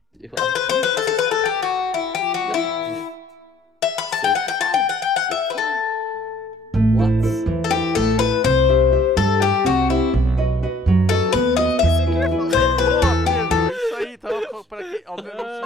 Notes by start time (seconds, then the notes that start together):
0.37 C5
0.55 B4
0.69 C5
0.83 B4
0.97 A4
1.07 A4
1.19 B4
1.31 A4
1.45 G4
1.62 F#4
1.94 E4
2.15 G4
2.34 F#4
2.54 E4
3.82 E5
3.98 B5
4.12 A5
4.24 G5
4.35 F#5
4.48 G5
4.61 A5
4.74 G5
4.89 F#5
5.02 G5
5.16 F#5
5.31 E5
5.50 B4
5.58 A4
6.74 A1 A3
6.99 E4 A4 C5
7.23 E4 A4 C5
7.46 E2 E3
7.64 A4
7.70 E4 G4 A4 C5
7.95 A1 A3 A4
8.18 E4 A4 B4 C5
8.44 C2 C4 C5
8.69 G4 C5 E5
8.92 G4 C5 E5
9.16 G2 G3 A4
9.40 G4 C5 E5
9.64 C2 C4 F#4
9.89 E4 G4 C5 E5
10.13 B1 B3
10.37 F#4 B4 D#5
10.63 F#4 B4 D#5
10.86 F#2 F#3
11.09 F#4 A4 B4 D#5
11.32 D#2 B3 B4
11.56 F#4 B4 D#5
11.79 E2 E3 E5
12.06 E4 G#4 B4
12.31 E4 G#4 B4
12.53 B1 B2 C5
12.78 E4 G#4 B4
13.02 E2 E3 A4
13.26 E4 G4 G#4 B4
13.50 E2 E3 A4